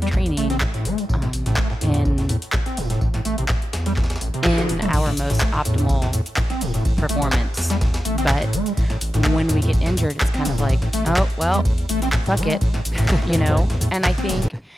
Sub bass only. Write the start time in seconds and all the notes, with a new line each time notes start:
Already playing: E2
0.37 A1
0.85 G1
1.09 A1
1.33 A1
1.46 A1
1.81 E2
2.77 E1
3.01 A1
3.25 A1
3.38 A1
3.73 E2
4.21 A1
4.69 E1
4.93 A1
5.17 A1
5.30 A1
5.65 E2
6.61 E1
6.85 A1
7.09 A1
7.22 A1
7.57 E2
8.05 A1
8.53 G1
8.77 A1
9.01 A1
9.14 A1
9.49 E2
10.45 E1
10.69 A1
10.93 A1
11.06 A1
11.41 E2
11.89 A1
12.37 G1
12.61 A1
12.85 A1
12.98 A1
13.33 E2
14.29 E1